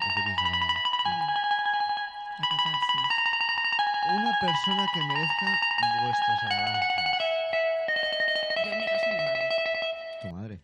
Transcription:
0.02 A#5
0.10 A#5
0.17 A#5
0.26 A#5
0.38 B5
0.45 B5
0.53 B5
0.62 B5
0.69 B5
0.76 B5
0.85 B5
0.93 B5
0.99 B5
1.05 G#5
1.12 G#5
1.21 G#5
1.28 G#5
1.36 G#5
1.44 G#5
1.51 G#5
1.59 G#5
1.66 G#5
1.74 G#5
1.80 G#5
1.89 G#5
1.97 G#5
2.43 B5
2.51 B5
2.59 B5
2.66 B5
2.74 B5
2.82 B5
2.89 B5
2.98 B5
3.04 B5
3.10 A#5
3.18 A#5
3.26 A#5
3.33 A#5
3.41 A#5
3.49 A#5
3.58 A#5
3.64 A#5
3.72 A#5
3.79 G#5
3.87 G#5
3.94 G#5
4.03 G#5
4.09 G#5
4.18 G#5
4.26 G#5
4.33 G#5
4.41 G#5
4.48 B5
4.55 B5
4.64 B5
4.71 B5
4.79 B5
4.88 B5
4.94 B5
5.01 B5
5.10 B5
5.16 A#5
5.23 A#5
5.30 A#5
5.38 A#5
5.47 A#5
5.54 A#5
5.62 A#5
5.71 A#5
5.78 A#5
5.83 G#5
5.91 G#5
5.99 G#5
6.06 G#5
6.13 G#5
6.22 G#5
6.30 G#5
6.38 G#5
6.47 F#5 G#5
6.59 F#5
6.67 F#5
6.74 F#5
6.82 F#5
6.90 F#5
6.98 F#5
7.06 F#5
7.13 F#5
7.20 E5
7.53 E5
7.88 D#5
7.96 D#5
8.03 D#5
8.12 D#5
8.20 D#5
8.28 D#5
8.36 D#5
8.50 D#5
8.56 E5
8.64 E5
8.72 E5
8.80 E5
8.87 E5
8.95 E5
9.03 E5
9.11 E5
9.19 E5
9.27 E5
9.35 E5
9.41 E5
9.51 E5
9.58 E5
9.66 E5
9.75 E5
9.82 E5

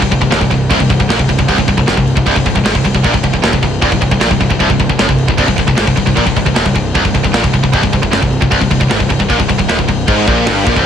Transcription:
0.01 C1 C2, kick
0.11 C1 C2, kick, crash
0.21 C1 C2, kick
0.31 D#1 D#2, snare, crash
0.41 C1 C2, kick
0.51 C1 C2, kick, crash
0.71 C1 C2, kick, crash
0.80 C1 C2, kick
0.89 C1 C2, kick, crash
1.00 C1 C2, kick
1.10 A#1 A#2, snare, crash
1.19 C1 C2, kick
1.29 C1 C2, kick, crash
1.39 C1 C2, kick
1.49 C1 C2, kick, crash
1.58 C1 C2, kick
1.68 C1 C2, kick, crash
1.78 C1 C2, kick
1.88 F#1 F#2, snare, crash
1.97 C1 C2, kick
2.07 crash
2.17 C1 C2, kick
2.27 C1 C2, kick, crash
2.36 C1 C2, kick
2.46 C1 C2, kick, crash
2.56 C1 C2, kick
2.65 G#1 G#2, snare, crash
2.75 C1 C2, kick
2.85 C1 C2, kick, crash
2.95 C1 C2, kick
3.04 A#1 A#2, kick, crash
3.14 C1 C2, kick
3.24 C1 C2, kick, crash
3.33 C1 C2, kick
3.43 D#1 D#2, snare, crash
3.53 C1 C2, kick
3.63 C1 C2, kick, crash
3.82 C1 C2, kick, crash
3.92 C1 C2, kick
4.01 C1 C2, kick, crash
4.11 C1 C2, kick
4.21 A#1 A#2, snare, crash
4.31 C1 C2, kick
4.40 C1 C2, kick, crash
4.51 C1 C2, kick
4.60 C1 C2, kick, crash
4.70 C1 C2, kick
4.79 C1 C2, kick, crash
4.89 C1 C2, kick
4.99 F#1 F#2, snare, crash
5.09 C1 C2, kick
5.18 crash
5.28 C1 C2, kick
5.38 C1 C2, kick, crash
5.48 C1 C2, kick
5.58 C1 C2, kick, crash
5.68 C1 C2, kick
5.77 G#1 G#2, snare, crash
5.87 C1 C2, kick
5.97 C1 C2, kick, crash
6.06 C1 C2, kick
6.16 A#1 A#2, kick, crash
6.27 C1 C2, kick
6.36 C1 C2, kick, crash
6.46 C1 C2, kick
6.56 D#1 D#2, snare, crash
6.66 C1 C2, kick
6.76 C1 C2, kick, crash
6.95 C1 C2, kick, crash
7.05 C1 C2, kick
7.15 C1 C2, kick, crash
7.24 C1 C2, kick
7.34 A#1 A#2, snare, crash
7.44 C1 C2, kick
7.54 C1 C2, kick, crash
7.64 C1 C2, kick
7.73 C1 C2, kick, crash
7.83 C1 C2, kick
7.93 C1 C2, kick, crash
8.03 C1 C2, kick
8.13 F#1 F#2, snare, crash
8.22 C1 C2, kick
8.33 crash
8.42 C1 C2, kick
8.51 C1 C2, kick, crash
8.61 C1 C2, kick
8.71 C1 C2, kick, crash
8.81 C1 C2, kick
8.91 G#1 G#2, snare, crash
9.00 C1 C2, kick
9.10 C1 C2, kick, crash
9.20 C1 C2, kick
9.30 A#1 A#2, kick, crash
9.40 C1 C2, kick
9.49 C1 C2, kick, crash
9.59 C1 C2, kick
9.69 D#1 D#2, snare, crash
9.79 C1 C2, kick
9.88 C1 C2, kick, crash
10.08 G#1 G#2, kick, crash
10.27 A#1 A#2, kick, crash
10.47 G1 G2, snare, crash
10.67 A#1 A#2, kick, crash
10.76 C1 C2, kick

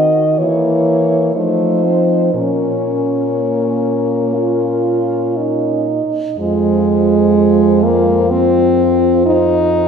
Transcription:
Already playing: D#3 C4 F#4 D#5
0.38 E3 A#3 E4 C#5
1.35 F3 A3 D#4 C5
1.84 C4
2.34 A#2 C#4 A#4
3.37 A#3
4.35 F4
5.37 D#4
6.38 F2 G#3 F4 C5
7.84 A#3
8.30 C4
9.26 D#4

